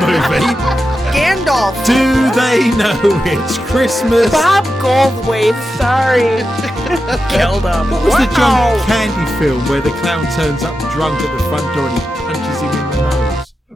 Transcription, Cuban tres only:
0.00 0.38 C4 medium
0.39 0.58 D#4 medium
0.59 0.96 C5 medium
0.97 1.35 F4 medium
1.36 1.74 D4 medium
1.74 2.12 F4 medium
2.13 2.51 A#4 medium
2.52 2.90 D4 medium
2.90 3.09 C4 medium
3.10 3.48 C4 medium
3.49 3.68 D#4 medium
3.68 4.06 C5 medium
4.07 4.45 F4 medium
4.45 4.83 D4 medium
4.84 5.21 F4 medium
5.22 5.60 A#4 medium
5.60 5.98 D4 medium
5.99 6.17 A#3 medium
6.18 6.56 A#3 medium
6.57 6.76 D4 medium
6.76 7.14 A#4 medium
7.15 7.53 D#4 medium
7.54 7.91 D#4 medium
7.92 8.29 F4 medium
8.31 8.68 C5 medium
8.69 9.07 D#4 medium
9.07 9.26 A#3 medium
9.65 9.84 D4 medium
9.84 10.22 A#4 medium
10.23 10.60 F4 medium
10.61 10.80 F4 medium
11.00 11.37 A#4 medium
11.38 11.76 C5 medium
11.76 12.14 F4 medium
12.15 12.33 C4 medium
12.34 12.72 C4 medium
12.72 12.91 D#4 medium
12.92 13.29 C5 medium
13.30 13.45 F4 medium

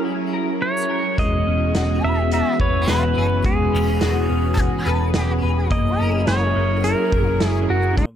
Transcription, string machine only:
0.00 1.14 F#3 medium
0.00 5.66 C#4 medium
0.00 1.14 E4 medium
0.00 1.13 G#4 medium
0.00 1.14 A#4 medium
1.17 5.66 E3 medium
1.17 5.67 B3 medium
1.17 5.67 F#4 medium
1.17 8.06 G#4 medium
5.70 7.95 F#3 medium
5.70 7.95 C#4 medium
5.70 7.95 E4 medium
5.70 7.94 A#4 medium
7.98 8.06 E3 medium
7.98 8.06 B3 medium
7.98 8.06 D4 medium
7.98 8.06 F#4 medium

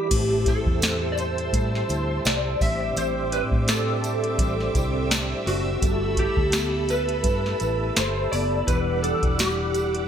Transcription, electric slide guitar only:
0.00 0.49 G4 medium
0.48 1.15 A4 medium
1.12 1.18 D5 medium
1.19 2.22 C5 medium
2.26 2.59 D5 medium
2.62 2.98 E5 loud
2.97 3.32 C5 loud
3.33 3.42 B4 loud
3.69 5.07 A4 medium
5.47 6.19 F#4 medium
6.19 6.92 G4 medium
6.90 7.96 B4 loud
7.97 8.33 C5 medium
8.32 8.69 D5 loud
8.67 9.01 B4 medium
9.03 9.39 A4 medium
9.39 10.08 G4 medium

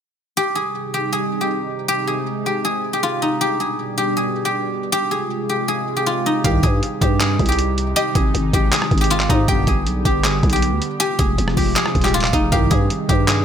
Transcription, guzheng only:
0.37 0.61 G4 loud
0.55 1.00 G#4 medium
0.94 1.19 G4 medium
1.13 1.47 G#4 medium
1.41 1.88 G4 medium
1.88 2.13 G4 loud
2.07 2.52 G#4 medium
2.46 2.71 G4 medium
2.65 2.99 G#4 medium
2.93 3.41 G4 medium
3.03 5.55 F4 medium
3.22 5.92 D#4 medium
3.41 3.66 G4 loud
3.60 4.04 G#4 medium
3.98 4.23 G4 medium
4.17 4.51 G#4 medium
4.45 4.92 G4 medium
4.92 5.17 G4 loud
5.11 5.55 G#4 medium
5.49 5.74 G4 medium
5.68 6.03 G#4 medium
5.97 6.44 G4 medium
6.06 8.59 F4 medium
6.26 8.96 D#4 medium
6.45 6.69 G4 loud
6.63 7.08 G#4 medium
7.02 7.26 G4 medium
7.20 7.55 G#4 medium
7.49 7.96 G4 medium
7.96 8.21 G4 loud
8.15 8.60 G#4 medium
8.54 8.78 G4 medium
8.72 9.07 G#4 medium
9.01 9.48 G4 medium
9.11 11.63 F4 medium
9.30 12.00 D#4 medium
9.49 9.74 G4 loud
9.68 10.11 G#4 medium
10.05 10.30 G4 medium
10.24 10.59 G#4 medium
10.53 10.99 G4 medium
11.00 11.25 G4 loud
11.19 11.63 G#4 medium
11.57 11.82 G4 medium
11.76 12.10 G#4 medium
12.04 12.52 G4 medium
12.14 13.45 F4 medium
12.34 13.45 D#4 medium
12.52 12.77 G4 loud
12.71 13.15 G#4 medium
13.09 13.34 G4 medium
13.28 13.45 G#4 medium

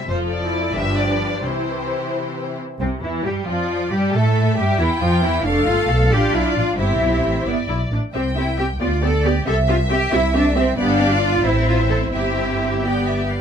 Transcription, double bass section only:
0.09 0.51 F1 medium
0.76 1.17 G1 medium
1.43 1.86 C2 soft
2.80 2.88 C2 medium
3.02 3.24 E2 medium
3.25 3.33 G2 medium
3.46 3.90 F2 medium
3.91 3.99 G2 medium
4.13 4.57 A2 medium
4.57 4.79 G2 medium
4.79 4.87 E2 medium
5.01 5.23 F2 medium
5.23 5.45 E2 medium
5.45 5.65 F1 medium
5.67 5.75 G1 medium
5.88 6.10 B1 medium
6.11 6.33 A1 medium
6.33 6.41 B1 medium
6.56 6.64 A1 medium
6.78 7.00 G1 medium
7.01 7.23 B1 medium
7.24 7.46 A1 medium
7.46 7.54 G1 medium
7.69 7.91 B1 soft
7.91 7.99 A1 medium
8.14 8.72 C2 medium
8.80 9.39 D2 medium
9.47 10.05 C2 medium
10.13 10.71 C2 medium
10.79 11.42 G1 medium
11.46 12.14 A1 medium
12.13 13.28 G1 medium

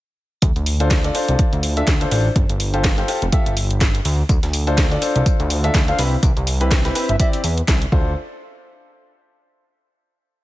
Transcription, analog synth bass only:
0.42 0.52 D2 loud
0.56 1.10 D2 medium
1.29 1.36 C2 medium
1.53 1.82 D2 loud
1.87 2.05 D2 medium
2.12 2.29 A1 medium
2.36 2.45 G1 loud
2.50 3.03 G1 medium
3.22 3.29 F1 medium
3.46 4.00 G1 medium
4.05 4.23 D2 loud
4.29 4.39 D2 loud
4.43 4.97 D2 medium
5.16 5.23 C2 medium
5.40 5.69 D2 loud
5.74 5.92 D2 loud
5.99 6.17 C2 medium
6.23 6.32 C2 loud
6.37 6.90 C2 medium
7.09 7.16 G1 medium
7.44 7.62 E2 medium
7.68 7.86 C2 loud
7.92 8.15 D2 medium

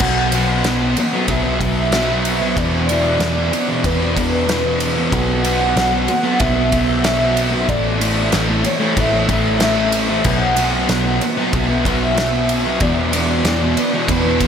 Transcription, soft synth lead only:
0.00 0.93 F#5 loud
1.30 2.60 E5 loud
2.58 3.87 D5 loud
3.85 4.48 B4 loud
4.48 4.93 B4 medium
5.11 6.41 F#5 loud
6.39 7.70 E5 loud
7.69 8.33 D5 loud
8.66 9.02 C#5 medium
9.00 9.62 E5 loud
9.63 10.07 E5 loud
10.26 11.17 F#5 loud
11.53 12.83 E5 loud
12.81 14.07 D5 loud
14.08 14.47 B4 loud

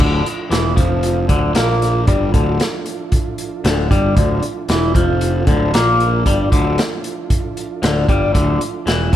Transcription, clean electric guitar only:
0.00 0.23 D2 medium
0.00 0.24 D3 medium
0.25 muted clean electric guitar stroke medium
0.49 0.75 E2 medium
0.49 0.76 E3 medium
0.76 1.28 F2 medium
0.76 1.28 F3 medium
1.28 1.54 D2 medium
1.28 1.55 D3 loud
1.55 2.07 A#2 medium
1.55 2.07 A#3 loud
2.07 2.32 G2 medium
2.07 2.33 G3 medium
2.33 2.59 D2 medium
2.33 2.59 D3 medium
3.64 3.90 D2 medium
3.64 3.90 D3 loud
3.90 4.16 G2 medium
3.90 4.16 G3 loud
4.17 4.42 D2 medium
4.17 4.43 D3 medium
4.43 muted clean electric guitar stroke medium
4.69 4.94 E2 medium
4.69 4.95 E3 loud
4.95 5.46 F2 medium
4.95 5.47 F3 medium
5.46 5.72 D2 medium
5.46 5.73 D3 medium
5.74 6.25 A#2 medium
5.74 6.25 A#3 loud
6.26 6.51 G2 medium
6.26 6.51 G3 medium
6.52 6.77 D2 medium
6.52 6.77 D3 loud
7.82 8.08 D2 medium
7.82 8.08 D3 medium
8.09 8.33 G2 medium
8.09 8.34 G3 medium
8.34 8.60 D2 medium
8.34 8.60 D3 medium
8.61 muted clean electric guitar stroke medium
8.86 9.12 E2 medium
8.86 9.12 E3 loud

